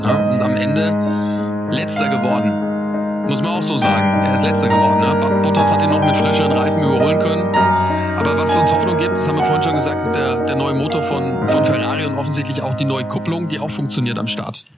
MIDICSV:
0, 0, Header, 1, 2, 480
1, 0, Start_track
1, 0, Tempo, 946372
1, 53, Time_signature, 4, 2, 24, 8
1, 1491, Tempo, 898204
1, 3411, Tempo, 1056338
1, 3891, Tempo, 918836
1, 4851, Tempo, 972447
1, 5331, Tempo, 1132075
1, 7042, End_track
2, 0, Start_track
2, 0, Title_t, "Grand piano"
2, 0, Program_c, 0, 0
2, 0, Control_c, 0, 64, 127
2, 0, Note_on_c, 0, 37, 34
2, 0, Note_on_c, 0, 44, 29
2, 0, Note_on_c, 0, 56, 27
2, 0, Note_on_c, 0, 61, 32
2, 22, Note_off_c, 0, 44, 0
2, 22, Note_on_c, 0, 44, 51
2, 42, Note_on_c, 0, 75, 69
2, 52, Note_off_c, 0, 56, 0
2, 61, Control_c, 0, 64, 0
2, 64, Note_off_c, 0, 37, 0
2, 66, Note_off_c, 0, 61, 0
2, 157, Control_c, 0, 64, 127
2, 223, Note_on_c, 0, 63, 41
2, 385, Note_on_c, 0, 56, 39
2, 478, Note_off_c, 0, 63, 0
2, 539, Note_on_c, 0, 63, 45
2, 635, Note_off_c, 0, 56, 0
2, 701, Note_on_c, 0, 56, 35
2, 791, Note_off_c, 0, 63, 0
2, 850, Note_on_c, 0, 51, 39
2, 953, Note_off_c, 0, 56, 0
2, 979, Note_off_c, 0, 44, 0
2, 995, Note_on_c, 0, 77, 68
2, 1009, Note_on_c, 0, 56, 38
2, 1010, Note_off_c, 0, 75, 0
2, 1110, Note_off_c, 0, 51, 0
2, 1166, Note_on_c, 0, 63, 40
2, 1269, Note_off_c, 0, 56, 0
2, 1327, Note_on_c, 0, 56, 38
2, 1424, Note_off_c, 0, 63, 0
2, 1490, Note_on_c, 0, 63, 39
2, 1583, Note_off_c, 0, 56, 0
2, 1649, Note_on_c, 0, 56, 43
2, 1747, Note_off_c, 0, 63, 0
2, 1814, Note_on_c, 0, 51, 41
2, 1905, Note_off_c, 0, 56, 0
2, 1959, Note_off_c, 0, 77, 0
2, 1960, Note_on_c, 0, 79, 88
2, 1971, Note_off_c, 0, 51, 0
2, 1971, Note_on_c, 0, 43, 64
2, 1980, Control_c, 0, 64, 0
2, 2053, Control_c, 0, 64, 127
2, 2126, Note_on_c, 0, 63, 41
2, 2286, Note_on_c, 0, 58, 43
2, 2380, Note_off_c, 0, 63, 0
2, 2433, Note_on_c, 0, 82, 86
2, 2439, Note_off_c, 0, 79, 0
2, 2445, Note_on_c, 0, 63, 49
2, 2539, Note_off_c, 0, 58, 0
2, 2606, Note_on_c, 0, 58, 48
2, 2698, Note_off_c, 0, 63, 0
2, 2756, Note_on_c, 0, 55, 49
2, 2858, Note_off_c, 0, 58, 0
2, 2895, Note_on_c, 0, 80, 75
2, 2900, Note_off_c, 0, 43, 0
2, 2910, Note_on_c, 0, 43, 49
2, 2915, Note_off_c, 0, 82, 0
2, 3015, Note_off_c, 0, 55, 0
2, 3074, Note_on_c, 0, 63, 51
2, 3138, Note_on_c, 0, 79, 80
2, 3149, Note_off_c, 0, 80, 0
2, 3228, Note_on_c, 0, 58, 47
2, 3339, Note_off_c, 0, 63, 0
2, 3400, Note_on_c, 0, 63, 45
2, 3493, Note_off_c, 0, 58, 0
2, 3553, Note_on_c, 0, 58, 47
2, 3623, Note_on_c, 0, 75, 64
2, 3634, Note_off_c, 0, 79, 0
2, 3657, Note_off_c, 0, 63, 0
2, 3715, Note_on_c, 0, 55, 41
2, 3822, Note_off_c, 0, 58, 0
2, 3867, Note_off_c, 0, 43, 0
2, 3867, Note_on_c, 0, 82, 93
2, 3878, Note_on_c, 0, 42, 66
2, 3879, Note_off_c, 0, 75, 0
2, 3884, Note_off_c, 0, 55, 0
2, 3900, Control_c, 0, 64, 0
2, 4009, Control_c, 0, 64, 127
2, 4052, Note_on_c, 0, 63, 49
2, 4213, Note_on_c, 0, 58, 51
2, 4315, Note_off_c, 0, 63, 0
2, 4362, Note_on_c, 0, 80, 80
2, 4370, Note_off_c, 0, 82, 0
2, 4375, Note_on_c, 0, 63, 47
2, 4469, Note_off_c, 0, 58, 0
2, 4537, Note_on_c, 0, 58, 43
2, 4627, Note_off_c, 0, 63, 0
2, 4686, Note_on_c, 0, 54, 50
2, 4787, Note_off_c, 0, 58, 0
2, 4823, Note_off_c, 0, 42, 0
2, 4833, Note_on_c, 0, 78, 70
2, 4840, Note_off_c, 0, 80, 0
2, 4847, Note_on_c, 0, 42, 43
2, 4938, Note_off_c, 0, 54, 0
2, 5000, Note_on_c, 0, 63, 46
2, 5162, Note_on_c, 0, 58, 39
2, 5261, Note_off_c, 0, 63, 0
2, 5330, Note_on_c, 0, 63, 40
2, 5421, Note_off_c, 0, 58, 0
2, 5484, Note_on_c, 0, 58, 40
2, 5543, Note_on_c, 0, 77, 56
2, 5553, Note_off_c, 0, 78, 0
2, 5576, Note_off_c, 0, 63, 0
2, 5635, Note_on_c, 0, 54, 31
2, 5737, Note_off_c, 0, 58, 0
2, 5762, Note_on_c, 0, 44, 50
2, 5784, Note_off_c, 0, 42, 0
2, 5787, Note_on_c, 0, 56, 33
2, 5790, Note_on_c, 0, 75, 59
2, 5792, Note_on_c, 0, 60, 34
2, 5794, Note_off_c, 0, 77, 0
2, 5796, Note_on_c, 0, 63, 33
2, 5800, Note_off_c, 0, 54, 0
2, 5811, Control_c, 0, 64, 0
2, 5911, Control_c, 0, 64, 127
2, 7042, Note_off_c, 0, 44, 0
2, 7042, Note_off_c, 0, 56, 0
2, 7042, Note_off_c, 0, 60, 0
2, 7042, Note_off_c, 0, 63, 0
2, 7042, Note_off_c, 0, 75, 0
2, 7042, End_track
0, 0, End_of_file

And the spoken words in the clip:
Ne? Und am Ende letzter geworden. Muss man auch so sagen. Er ist letzter geworden. Ne? Bottas hat ihn noch mit frischeren Reifen überholen können. Aber was uns Hoffnung gibt, das haben wir vorhin schon gesagt, ist der, der neue Motor von, von Ferrari und offensichtlich auch die neue Kupplung, die auch funktioniert am Start.